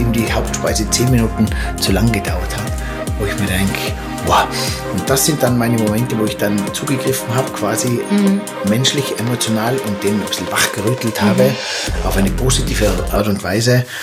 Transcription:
Already playing: F2 C3 G#3, riser
0.07 C5
0.18 F4, closed hi-hat
0.27 A#4, kick, closed hi-hat
0.38 F4
0.47 F4, closed hi-hat
0.58 F4
0.67 F5, kick, closed hi-hat
0.78 F4
0.87 F4
0.98 F4, closed hi-hat
1.07 F5, kick, closed hi-hat
1.18 F4, closed hi-hat
1.27 F4
1.38 F5
1.47 F4, kick, closed hi-hat
1.58 F4
1.67 F5
1.78 F4, closed hi-hat
1.87 D#5, kick, closed hi-hat
1.98 F4
2.07 F4, closed hi-hat
2.18 F4
2.27 C3 A#3 D#4 D#5, kick, closed hi-hat
2.38 G4
2.47 G4
2.58 G4, closed hi-hat
2.67 D#5, kick, closed hi-hat
2.78 G4, closed hi-hat
2.87 G4
2.98 D#5
3.07 G4, kick, closed hi-hat
3.18 G4
3.27 D#5
3.38 G4, closed hi-hat
3.47 C5, kick, closed hi-hat
3.58 G4
3.67 G4, closed hi-hat
3.78 G4
3.87 D#5, kick, closed hi-hat
3.98 G4
4.07 G4
4.18 G4, closed hi-hat
4.27 D#5, kick, closed hi-hat
4.38 G4, closed hi-hat
4.47 G4
4.58 C5
4.67 G4, kick, closed hi-hat
4.78 G4
4.87 C5
4.98 G4, closed hi-hat
5.07 G4, kick, closed hi-hat
5.18 G4
5.27 G4, closed hi-hat
5.38 G4
5.47 D#2 C3 G3 C5, kick, closed hi-hat
5.58 D#4
5.67 D#4
5.78 D#4, closed hi-hat
5.87 C5, kick, closed hi-hat
5.98 D#4, closed hi-hat
6.07 D#4
6.18 C5
6.27 C5, kick, closed hi-hat
6.38 D#4
6.47 D#4
6.58 D#4, closed hi-hat
6.67 C5, kick, closed hi-hat
6.78 D#4
6.87 D#4, open hi-hat
6.98 C5
7.07 C5, kick, closed hi-hat
7.18 D#4
7.27 D#4
7.38 D#4, closed hi-hat
7.47 C5, kick, closed hi-hat
7.58 D#4, closed hi-hat
7.67 D#4
7.78 C5
7.87 C5, kick, closed hi-hat
7.98 D#4
8.07 D#4
8.18 D#4, closed hi-hat
8.27 C5, kick, closed hi-hat
8.38 D#4
8.47 D#4, open hi-hat
8.58 C5
8.67 C#2 G#2 F3 C5, kick, closed hi-hat
8.78 D#4
8.87 D#4, kick
8.98 D#4, closed hi-hat
9.07 C5, kick, closed hi-hat
9.18 D#4, closed hi-hat
9.27 D#4, kick
9.38 D#4
9.47 C5, kick, closed hi-hat
9.58 D#4
9.67 D#4, kick
9.78 D#4, closed hi-hat
9.87 C5, kick, closed hi-hat
9.98 D#4
10.07 D#4, kick, open hi-hat
10.18 D#4
10.27 C5, kick, closed hi-hat
10.38 D#4, kick
10.47 C5, kick
10.58 D#4, kick, closed hi-hat
10.67 C5, kick, closed hi-hat
10.78 D#4, kick, closed hi-hat
10.87 C5, kick, open hi-hat
10.98 D#4, kick
11.07 C5, kick, closed hi-hat, reverse cymbal
11.18 D#4, kick
11.27 C5, kick
11.38 D#4, kick, closed hi-hat
11.87 F1, kick, closed hi-hat, crash, impact
11.98 cross-stick
12.18 closed hi-hat
12.27 F1, closed hi-hat
12.38 cross-stick, closed hi-hat
12.67 G#1, snare, closed hi-hat
12.87 F1
12.98 F4 C5 F5, kick, closed hi-hat
13.07 closed hi-hat

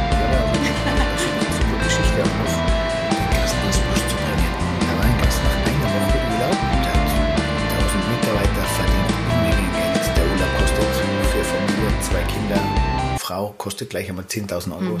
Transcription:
Already playing: C4 E4 F5
0.11 D2 D3 A3 D4 F4, kick, closed hi-hat, shaker
0.32 E5, kick, closed hi-hat, shaker
0.45 D2
0.52 D3 A3 D4 F4 D5, snare, closed hi-hat, tambourine, shaker
0.72 D3 A3 D4 F4, closed hi-hat, shaker
0.77 A1 D5
0.95 D3 A3 D4 F4, kick, closed hi-hat, shaker
1.18 closed hi-hat, shaker
1.38 D3 A3 D4 F4, snare, closed hi-hat, tambourine, shaker
1.49 E2
1.59 A1 A2 E3 A3 C4 E4, kick, closed hi-hat
1.80 A1 A2 E3 A3 C4 E4 C5, closed hi-hat, shaker
2.04 kick, closed hi-hat
2.14 A1
2.23 A2 E3 A3 C4 E4, snare, closed hi-hat, tambourine, shaker
2.45 E2 A2 E3 A3 C4 E4 E5, closed hi-hat, shaker
2.67 A2 E3 A3 C4 E4, kick, closed hi-hat, shaker
2.89 closed hi-hat, shaker
3.09 A2 E3 A3 C4 E4 G5, snare, closed hi-hat, tambourine, shaker
3.20 A1
3.30 B1 B2 F3 G3 B3 D4 F4 G4 E5, kick, crash, shaker
3.51 B1 B2 F3 G3 B3 D4 F4 G4 D5, shaker
3.74 kick, closed hi-hat, shaker
3.85 B1
3.94 B2 F3 G3 B3 D4 F4 G4, snare, closed hi-hat, tambourine, shaker
4.15 D2 B2 F3 G3 B3 D4 F4 G4, closed hi-hat, shaker
4.36 B2 F3 G3 B3 D4 F4 G4, kick, closed hi-hat, shaker
4.60 F2, closed hi-hat, shaker
4.78 E2 B2 F3 G3 B3 D4 F4 G4, snare, closed hi-hat, tambourine
4.82 shaker
5.00 D2 B2 F3 G3 B3 D4 F4 G4, kick, closed hi-hat, shaker
5.21 C2 C3 E3 G3 C4 D4 G4 D5, kick, crash, shaker
5.26 E4
5.45 kick, closed hi-hat, shaker
5.57 C2
5.63 C3 E3 G3 C4 E4 G4, snare, closed hi-hat, tambourine, shaker
5.85 G2 C3 E3 G3 C4 E4 G4 E5, closed hi-hat, shaker
5.89 E4
6.08 C3 E3 G3 C4 E4 G4, kick, closed hi-hat, shaker
6.29 F4 F5, closed hi-hat, shaker
6.49 C3 E3 G3 C4 E4 G4 G5, snare, closed hi-hat, tambourine, shaker
6.62 C2
6.71 C3 E3 G3 C4 E4 F4 G4 F5, kick, closed hi-hat, shaker
6.93 D2 D3 A3 D4 F4, kick, closed hi-hat, shaker
7.13 E4 E5, kick, closed hi-hat, shaker
7.28 D2
7.35 D3 A3 D4 F4 D5, snare, closed hi-hat, tambourine, shaker
7.55 D3 A3 D4 F4 D5, closed hi-hat
7.59 A1 D4, shaker
7.77 D3 A3 D4 F4, kick, closed hi-hat, shaker
8.02 closed hi-hat, shaker
8.22 D3 A3 D4 F4, snare, closed hi-hat, tambourine, shaker
8.35 A#1
8.43 A1 A2 E3 A3 C4 E4, kick, closed hi-hat, shaker
8.64 A1 A2 E3 A3 C4 D4 E4 D5, closed hi-hat, shaker
8.87 kick, closed hi-hat, shaker
8.99 A1
9.08 A2 E3 A3 C4 E4, snare, closed hi-hat, tambourine, shaker
9.30 E2 A2 E3 A3 C4 E4 E5, closed hi-hat, shaker
9.51 A2 E3 A3 C4 E4 C5, kick, closed hi-hat, shaker
9.72 E4 E5, closed hi-hat, shaker
9.94 A2 E3 A3 C4 E4, snare, closed hi-hat, tambourine, shaker
10.06 B1
10.16 C2 C3 E3 G3 C4 D4 E4 D5, kick, closed hi-hat, shaker
10.37 C2 C3 E3 G3 C4 E4 C5, closed hi-hat, shaker
10.58 kick, closed hi-hat, shaker
10.70 C2
10.79 C3 E3 G3 C4 E4, snare, closed hi-hat, tambourine, shaker
11.02 G2 C3 E3 G3 C4 E4, closed hi-hat, shaker
11.23 C3 E3 G3 C4 E4, kick, closed hi-hat, shaker
11.46 closed hi-hat, shaker
11.67 C3 E3 G3 C4 E4, snare, closed hi-hat, tambourine, shaker
11.79 C2
11.88 G#1 C3 E3 G3 C4 E4, kick, closed hi-hat
12.09 G1 G2 D3 G3 C4 D4, kick, closed hi-hat
12.33 closed hi-hat
12.55 A5, snare, closed hi-hat, tambourine
12.75 C2 G2 C3 D3 G3 C4 D4, kick, closed hi-hat
12.98 G5, closed hi-hat

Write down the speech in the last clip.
Ich habe auch eine, eine super Geschichte auch noch, den Gast ins Plus zu bringen. Da war ein Gast nach einer Woche Urlaub, der hat 1000 Mitarbeiter, verdient Unmengen Geld. Der Urlaub kostet für Familie, zwei Kinder, Frau, kostet gleich einmal 10.000 Euro, mhm.